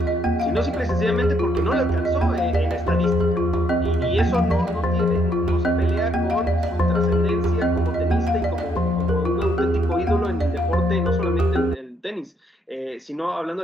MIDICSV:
0, 0, Header, 1, 3, 480
1, 0, Start_track
1, 0, Tempo, 327869
1, 1316, Time_signature, 12, 3, 24, 8
1, 17217, End_track
2, 0, Start_track
2, 0, Title_t, "Balafon"
2, 0, Program_c, 0, 12
2, 103, Note_on_c, 0, 75, 66
2, 351, Note_on_c, 0, 79, 57
2, 353, Note_on_c, 0, 58, 73
2, 580, Note_on_c, 0, 77, 65
2, 830, Note_off_c, 0, 75, 0
2, 830, Note_on_c, 0, 74, 74
2, 835, Note_off_c, 0, 58, 0
2, 1057, Note_off_c, 0, 74, 0
2, 1074, Note_off_c, 0, 79, 0
2, 1075, Note_on_c, 0, 74, 60
2, 1308, Note_on_c, 0, 53, 77
2, 1309, Note_off_c, 0, 77, 0
2, 1552, Note_on_c, 0, 68, 62
2, 1556, Note_off_c, 0, 74, 0
2, 1771, Note_off_c, 0, 68, 0
2, 1788, Note_on_c, 0, 68, 60
2, 1792, Note_off_c, 0, 53, 0
2, 2041, Note_on_c, 0, 65, 78
2, 2254, Note_off_c, 0, 65, 0
2, 2271, Note_on_c, 0, 65, 65
2, 2513, Note_off_c, 0, 68, 0
2, 2520, Note_on_c, 0, 60, 76
2, 2523, Note_on_c, 0, 75, 66
2, 2759, Note_off_c, 0, 60, 0
2, 2986, Note_off_c, 0, 75, 0
2, 2994, Note_off_c, 0, 65, 0
2, 3003, Note_on_c, 0, 75, 64
2, 3238, Note_on_c, 0, 58, 70
2, 3241, Note_on_c, 0, 79, 60
2, 3487, Note_on_c, 0, 77, 70
2, 3717, Note_off_c, 0, 58, 0
2, 3720, Note_off_c, 0, 75, 0
2, 3727, Note_on_c, 0, 74, 74
2, 3950, Note_off_c, 0, 74, 0
2, 3959, Note_off_c, 0, 79, 0
2, 3967, Note_on_c, 0, 74, 56
2, 4202, Note_off_c, 0, 77, 0
2, 4214, Note_on_c, 0, 53, 87
2, 4442, Note_off_c, 0, 74, 0
2, 4449, Note_on_c, 0, 68, 63
2, 4676, Note_off_c, 0, 68, 0
2, 4685, Note_off_c, 0, 53, 0
2, 4694, Note_on_c, 0, 68, 61
2, 4932, Note_on_c, 0, 65, 75
2, 5159, Note_off_c, 0, 65, 0
2, 5177, Note_on_c, 0, 65, 67
2, 5405, Note_off_c, 0, 68, 0
2, 5407, Note_on_c, 0, 60, 72
2, 5407, Note_on_c, 0, 75, 68
2, 5641, Note_off_c, 0, 60, 0
2, 5869, Note_off_c, 0, 75, 0
2, 5886, Note_off_c, 0, 65, 0
2, 5886, Note_on_c, 0, 75, 64
2, 6126, Note_on_c, 0, 79, 64
2, 6128, Note_on_c, 0, 58, 75
2, 6367, Note_on_c, 0, 77, 67
2, 6600, Note_off_c, 0, 75, 0
2, 6601, Note_off_c, 0, 58, 0
2, 6605, Note_on_c, 0, 74, 74
2, 6821, Note_off_c, 0, 74, 0
2, 6838, Note_on_c, 0, 74, 59
2, 6840, Note_off_c, 0, 79, 0
2, 7080, Note_off_c, 0, 77, 0
2, 7080, Note_on_c, 0, 53, 87
2, 7312, Note_on_c, 0, 68, 63
2, 7316, Note_off_c, 0, 74, 0
2, 7557, Note_off_c, 0, 53, 0
2, 7789, Note_on_c, 0, 65, 76
2, 8018, Note_off_c, 0, 65, 0
2, 8032, Note_off_c, 0, 68, 0
2, 8035, Note_on_c, 0, 65, 63
2, 8269, Note_on_c, 0, 75, 67
2, 8270, Note_on_c, 0, 60, 78
2, 8512, Note_off_c, 0, 60, 0
2, 8728, Note_off_c, 0, 75, 0
2, 8746, Note_on_c, 0, 75, 68
2, 8754, Note_off_c, 0, 65, 0
2, 8985, Note_on_c, 0, 79, 64
2, 8987, Note_on_c, 0, 58, 72
2, 9231, Note_on_c, 0, 77, 72
2, 9469, Note_off_c, 0, 58, 0
2, 9469, Note_off_c, 0, 75, 0
2, 9474, Note_on_c, 0, 74, 72
2, 9691, Note_off_c, 0, 74, 0
2, 9708, Note_off_c, 0, 79, 0
2, 9708, Note_on_c, 0, 74, 58
2, 9949, Note_on_c, 0, 53, 89
2, 9951, Note_off_c, 0, 77, 0
2, 10180, Note_on_c, 0, 68, 65
2, 10190, Note_off_c, 0, 74, 0
2, 10413, Note_off_c, 0, 68, 0
2, 10430, Note_off_c, 0, 53, 0
2, 10431, Note_on_c, 0, 68, 65
2, 10672, Note_on_c, 0, 65, 70
2, 10896, Note_off_c, 0, 65, 0
2, 10913, Note_on_c, 0, 65, 62
2, 11149, Note_on_c, 0, 75, 62
2, 11150, Note_on_c, 0, 60, 73
2, 11151, Note_off_c, 0, 68, 0
2, 11391, Note_off_c, 0, 60, 0
2, 11611, Note_off_c, 0, 75, 0
2, 11629, Note_on_c, 0, 75, 59
2, 11632, Note_off_c, 0, 65, 0
2, 11871, Note_on_c, 0, 58, 70
2, 11877, Note_on_c, 0, 79, 58
2, 12115, Note_on_c, 0, 77, 71
2, 12350, Note_off_c, 0, 75, 0
2, 12351, Note_off_c, 0, 58, 0
2, 12358, Note_on_c, 0, 74, 73
2, 12574, Note_off_c, 0, 74, 0
2, 12591, Note_on_c, 0, 74, 62
2, 12594, Note_off_c, 0, 79, 0
2, 12832, Note_on_c, 0, 53, 79
2, 12833, Note_off_c, 0, 77, 0
2, 13072, Note_off_c, 0, 74, 0
2, 13308, Note_on_c, 0, 70, 60
2, 13312, Note_off_c, 0, 53, 0
2, 13547, Note_on_c, 0, 65, 78
2, 13788, Note_on_c, 0, 67, 63
2, 14025, Note_on_c, 0, 68, 64
2, 14027, Note_on_c, 0, 60, 66
2, 14030, Note_off_c, 0, 65, 0
2, 14031, Note_off_c, 0, 70, 0
2, 14270, Note_off_c, 0, 60, 0
2, 14509, Note_off_c, 0, 68, 0
2, 14511, Note_off_c, 0, 67, 0
2, 14518, Note_on_c, 0, 77, 60
2, 14725, Note_off_c, 0, 77, 0
2, 14743, Note_on_c, 0, 77, 59
2, 14748, Note_on_c, 0, 58, 70
2, 15232, Note_off_c, 0, 58, 0
2, 15233, Note_on_c, 0, 74, 73
2, 15457, Note_off_c, 0, 77, 0
2, 15475, Note_on_c, 0, 77, 54
2, 15711, Note_on_c, 0, 53, 83
2, 15715, Note_off_c, 0, 74, 0
2, 15956, Note_off_c, 0, 77, 0
2, 16193, Note_on_c, 0, 70, 59
2, 16194, Note_off_c, 0, 53, 0
2, 16439, Note_on_c, 0, 65, 73
2, 16677, Note_on_c, 0, 67, 65
2, 16916, Note_off_c, 0, 70, 0
2, 16917, Note_on_c, 0, 60, 75
2, 16919, Note_off_c, 0, 65, 0
2, 16922, Note_on_c, 0, 68, 57
2, 17158, Note_off_c, 0, 60, 0
2, 17217, Note_off_c, 0, 67, 0
2, 17217, Note_off_c, 0, 68, 0
2, 17217, End_track
3, 0, Start_track
3, 0, Title_t, "Djembe"
3, 7, Note_on_c, 9, 62, 51
3, 153, Note_off_c, 9, 62, 0
3, 366, Note_on_c, 9, 62, 17
3, 366, Note_on_c, 9, 63, 57
3, 366, Note_on_c, 9, 64, 59
3, 489, Note_off_c, 9, 62, 0
3, 489, Note_on_c, 9, 62, 19
3, 513, Note_off_c, 9, 63, 0
3, 513, Note_off_c, 9, 64, 0
3, 603, Note_off_c, 9, 62, 0
3, 603, Note_on_c, 9, 62, 60
3, 750, Note_off_c, 9, 62, 0
3, 838, Note_on_c, 9, 63, 64
3, 838, Note_on_c, 9, 64, 60
3, 985, Note_off_c, 9, 63, 0
3, 985, Note_off_c, 9, 64, 0
3, 1081, Note_on_c, 9, 62, 65
3, 1209, Note_off_c, 9, 62, 0
3, 1209, Note_on_c, 9, 62, 20
3, 1330, Note_on_c, 9, 63, 57
3, 1330, Note_on_c, 9, 64, 61
3, 1355, Note_off_c, 9, 62, 0
3, 1476, Note_off_c, 9, 63, 0
3, 1476, Note_off_c, 9, 64, 0
3, 1581, Note_on_c, 9, 62, 19
3, 1699, Note_off_c, 9, 62, 0
3, 1699, Note_on_c, 9, 62, 52
3, 1809, Note_on_c, 9, 63, 62
3, 1809, Note_on_c, 9, 64, 61
3, 1845, Note_off_c, 9, 62, 0
3, 1956, Note_off_c, 9, 63, 0
3, 1956, Note_off_c, 9, 64, 0
3, 2295, Note_on_c, 9, 62, 76
3, 2295, Note_on_c, 9, 63, 67
3, 2295, Note_on_c, 9, 64, 70
3, 2442, Note_off_c, 9, 62, 0
3, 2442, Note_off_c, 9, 63, 0
3, 2442, Note_off_c, 9, 64, 0
3, 2526, Note_on_c, 9, 62, 22
3, 2672, Note_off_c, 9, 62, 0
3, 2769, Note_on_c, 9, 63, 70
3, 2769, Note_on_c, 9, 64, 79
3, 2891, Note_on_c, 9, 62, 58
3, 2915, Note_off_c, 9, 63, 0
3, 2915, Note_off_c, 9, 64, 0
3, 3038, Note_off_c, 9, 62, 0
3, 3244, Note_on_c, 9, 63, 74
3, 3244, Note_on_c, 9, 64, 71
3, 3391, Note_off_c, 9, 63, 0
3, 3391, Note_off_c, 9, 64, 0
3, 3479, Note_on_c, 9, 62, 69
3, 3593, Note_off_c, 9, 62, 0
3, 3593, Note_on_c, 9, 62, 26
3, 3708, Note_on_c, 9, 63, 84
3, 3708, Note_on_c, 9, 64, 76
3, 3739, Note_off_c, 9, 62, 0
3, 3841, Note_on_c, 9, 62, 25
3, 3854, Note_off_c, 9, 63, 0
3, 3854, Note_off_c, 9, 64, 0
3, 3963, Note_off_c, 9, 62, 0
3, 3963, Note_on_c, 9, 62, 86
3, 4109, Note_off_c, 9, 62, 0
3, 4196, Note_on_c, 9, 63, 86
3, 4196, Note_on_c, 9, 64, 80
3, 4342, Note_off_c, 9, 63, 0
3, 4342, Note_off_c, 9, 64, 0
3, 4445, Note_on_c, 9, 62, 23
3, 4567, Note_off_c, 9, 62, 0
3, 4567, Note_on_c, 9, 62, 60
3, 4686, Note_on_c, 9, 63, 67
3, 4686, Note_on_c, 9, 64, 77
3, 4713, Note_off_c, 9, 62, 0
3, 4832, Note_off_c, 9, 63, 0
3, 4832, Note_off_c, 9, 64, 0
3, 5174, Note_on_c, 9, 63, 81
3, 5174, Note_on_c, 9, 64, 83
3, 5320, Note_off_c, 9, 63, 0
3, 5320, Note_off_c, 9, 64, 0
3, 5414, Note_on_c, 9, 62, 25
3, 5560, Note_off_c, 9, 62, 0
3, 5642, Note_on_c, 9, 63, 77
3, 5642, Note_on_c, 9, 64, 81
3, 5765, Note_on_c, 9, 62, 62
3, 5789, Note_off_c, 9, 63, 0
3, 5789, Note_off_c, 9, 64, 0
3, 5912, Note_off_c, 9, 62, 0
3, 6119, Note_on_c, 9, 63, 68
3, 6119, Note_on_c, 9, 64, 64
3, 6266, Note_off_c, 9, 63, 0
3, 6266, Note_off_c, 9, 64, 0
3, 6361, Note_on_c, 9, 62, 66
3, 6488, Note_off_c, 9, 62, 0
3, 6488, Note_on_c, 9, 62, 22
3, 6591, Note_on_c, 9, 63, 68
3, 6591, Note_on_c, 9, 64, 69
3, 6634, Note_off_c, 9, 62, 0
3, 6718, Note_on_c, 9, 62, 22
3, 6737, Note_off_c, 9, 63, 0
3, 6737, Note_off_c, 9, 64, 0
3, 6846, Note_off_c, 9, 62, 0
3, 6846, Note_on_c, 9, 62, 73
3, 6993, Note_off_c, 9, 62, 0
3, 7076, Note_on_c, 9, 63, 64
3, 7076, Note_on_c, 9, 64, 64
3, 7222, Note_off_c, 9, 63, 0
3, 7222, Note_off_c, 9, 64, 0
3, 7318, Note_on_c, 9, 62, 20
3, 7431, Note_off_c, 9, 62, 0
3, 7431, Note_on_c, 9, 62, 51
3, 7548, Note_on_c, 9, 63, 61
3, 7548, Note_on_c, 9, 64, 64
3, 7577, Note_off_c, 9, 62, 0
3, 7694, Note_off_c, 9, 63, 0
3, 7694, Note_off_c, 9, 64, 0
3, 8018, Note_on_c, 9, 62, 75
3, 8018, Note_on_c, 9, 63, 74
3, 8018, Note_on_c, 9, 64, 74
3, 8165, Note_off_c, 9, 62, 0
3, 8165, Note_off_c, 9, 63, 0
3, 8165, Note_off_c, 9, 64, 0
3, 8273, Note_on_c, 9, 62, 22
3, 8419, Note_off_c, 9, 62, 0
3, 8516, Note_on_c, 9, 63, 73
3, 8516, Note_on_c, 9, 64, 76
3, 8625, Note_on_c, 9, 62, 63
3, 8662, Note_off_c, 9, 63, 0
3, 8662, Note_off_c, 9, 64, 0
3, 8772, Note_off_c, 9, 62, 0
3, 8984, Note_on_c, 9, 63, 65
3, 8984, Note_on_c, 9, 64, 65
3, 9130, Note_off_c, 9, 63, 0
3, 9130, Note_off_c, 9, 64, 0
3, 9220, Note_on_c, 9, 62, 70
3, 9344, Note_off_c, 9, 62, 0
3, 9344, Note_on_c, 9, 62, 23
3, 9469, Note_on_c, 9, 63, 74
3, 9469, Note_on_c, 9, 64, 71
3, 9491, Note_off_c, 9, 62, 0
3, 9591, Note_on_c, 9, 62, 22
3, 9615, Note_off_c, 9, 63, 0
3, 9615, Note_off_c, 9, 64, 0
3, 9707, Note_off_c, 9, 62, 0
3, 9707, Note_on_c, 9, 62, 80
3, 9853, Note_off_c, 9, 62, 0
3, 9944, Note_on_c, 9, 62, 24
3, 9944, Note_on_c, 9, 63, 79
3, 9944, Note_on_c, 9, 64, 68
3, 10091, Note_off_c, 9, 62, 0
3, 10091, Note_off_c, 9, 63, 0
3, 10091, Note_off_c, 9, 64, 0
3, 10298, Note_on_c, 9, 62, 58
3, 10425, Note_on_c, 9, 63, 69
3, 10425, Note_on_c, 9, 64, 71
3, 10445, Note_off_c, 9, 62, 0
3, 10552, Note_on_c, 9, 62, 25
3, 10571, Note_off_c, 9, 63, 0
3, 10571, Note_off_c, 9, 64, 0
3, 10698, Note_off_c, 9, 62, 0
3, 10785, Note_on_c, 9, 62, 23
3, 10892, Note_off_c, 9, 62, 0
3, 10892, Note_on_c, 9, 62, 72
3, 10892, Note_on_c, 9, 63, 79
3, 10892, Note_on_c, 9, 64, 84
3, 11027, Note_off_c, 9, 62, 0
3, 11027, Note_on_c, 9, 62, 23
3, 11039, Note_off_c, 9, 63, 0
3, 11039, Note_off_c, 9, 64, 0
3, 11174, Note_off_c, 9, 62, 0
3, 11381, Note_on_c, 9, 62, 26
3, 11381, Note_on_c, 9, 63, 81
3, 11381, Note_on_c, 9, 64, 87
3, 11502, Note_off_c, 9, 62, 0
3, 11502, Note_on_c, 9, 62, 63
3, 11528, Note_off_c, 9, 63, 0
3, 11528, Note_off_c, 9, 64, 0
3, 11623, Note_off_c, 9, 62, 0
3, 11623, Note_on_c, 9, 62, 24
3, 11744, Note_off_c, 9, 62, 0
3, 11744, Note_on_c, 9, 62, 24
3, 11860, Note_off_c, 9, 62, 0
3, 11860, Note_on_c, 9, 62, 22
3, 11860, Note_on_c, 9, 63, 67
3, 11860, Note_on_c, 9, 64, 72
3, 12006, Note_off_c, 9, 62, 0
3, 12006, Note_off_c, 9, 63, 0
3, 12006, Note_off_c, 9, 64, 0
3, 12100, Note_on_c, 9, 62, 76
3, 12214, Note_off_c, 9, 62, 0
3, 12214, Note_on_c, 9, 62, 25
3, 12328, Note_off_c, 9, 62, 0
3, 12328, Note_on_c, 9, 62, 23
3, 12328, Note_on_c, 9, 63, 77
3, 12328, Note_on_c, 9, 64, 73
3, 12475, Note_off_c, 9, 62, 0
3, 12475, Note_off_c, 9, 63, 0
3, 12475, Note_off_c, 9, 64, 0
3, 12562, Note_on_c, 9, 62, 84
3, 12688, Note_off_c, 9, 62, 0
3, 12688, Note_on_c, 9, 62, 23
3, 12817, Note_on_c, 9, 63, 63
3, 12817, Note_on_c, 9, 64, 67
3, 12834, Note_off_c, 9, 62, 0
3, 12964, Note_off_c, 9, 63, 0
3, 12964, Note_off_c, 9, 64, 0
3, 13059, Note_on_c, 9, 62, 21
3, 13181, Note_off_c, 9, 62, 0
3, 13181, Note_on_c, 9, 62, 51
3, 13296, Note_on_c, 9, 63, 59
3, 13296, Note_on_c, 9, 64, 62
3, 13328, Note_off_c, 9, 62, 0
3, 13443, Note_off_c, 9, 63, 0
3, 13443, Note_off_c, 9, 64, 0
3, 13784, Note_on_c, 9, 62, 73
3, 13784, Note_on_c, 9, 63, 67
3, 13784, Note_on_c, 9, 64, 68
3, 13931, Note_off_c, 9, 62, 0
3, 13931, Note_off_c, 9, 63, 0
3, 13931, Note_off_c, 9, 64, 0
3, 14030, Note_on_c, 9, 62, 23
3, 14177, Note_off_c, 9, 62, 0
3, 14268, Note_on_c, 9, 63, 71
3, 14268, Note_on_c, 9, 64, 67
3, 14396, Note_on_c, 9, 62, 54
3, 14415, Note_off_c, 9, 63, 0
3, 14415, Note_off_c, 9, 64, 0
3, 14542, Note_off_c, 9, 62, 0
3, 14764, Note_on_c, 9, 63, 62
3, 14764, Note_on_c, 9, 64, 63
3, 14910, Note_off_c, 9, 63, 0
3, 14910, Note_off_c, 9, 64, 0
3, 15003, Note_on_c, 9, 62, 61
3, 15129, Note_off_c, 9, 62, 0
3, 15129, Note_on_c, 9, 62, 20
3, 15238, Note_on_c, 9, 63, 64
3, 15238, Note_on_c, 9, 64, 59
3, 15275, Note_off_c, 9, 62, 0
3, 15361, Note_on_c, 9, 62, 21
3, 15385, Note_off_c, 9, 63, 0
3, 15385, Note_off_c, 9, 64, 0
3, 15479, Note_off_c, 9, 62, 0
3, 15479, Note_on_c, 9, 62, 70
3, 15625, Note_off_c, 9, 62, 0
3, 15715, Note_on_c, 9, 63, 62
3, 15715, Note_on_c, 9, 64, 63
3, 15861, Note_off_c, 9, 63, 0
3, 15861, Note_off_c, 9, 64, 0
3, 16206, Note_on_c, 9, 63, 58
3, 16206, Note_on_c, 9, 64, 58
3, 16353, Note_off_c, 9, 63, 0
3, 16353, Note_off_c, 9, 64, 0
3, 16687, Note_on_c, 9, 62, 70
3, 16687, Note_on_c, 9, 63, 66
3, 16687, Note_on_c, 9, 64, 63
3, 16834, Note_off_c, 9, 62, 0
3, 16834, Note_off_c, 9, 63, 0
3, 16834, Note_off_c, 9, 64, 0
3, 16926, Note_on_c, 9, 62, 20
3, 17072, Note_off_c, 9, 62, 0
3, 17169, Note_on_c, 9, 63, 71
3, 17169, Note_on_c, 9, 64, 69
3, 17217, Note_off_c, 9, 63, 0
3, 17217, Note_off_c, 9, 64, 0
3, 17217, End_track
0, 0, End_of_file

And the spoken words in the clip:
sino simple y sencillamente porque no le alcanzó eh, en estadística. Y, eso no, no tiene, no, se pelea con su trascendencia como tenista y como, como un auténtico ídolo en el deporte, no solamente el, el tenis, eh, sino hablando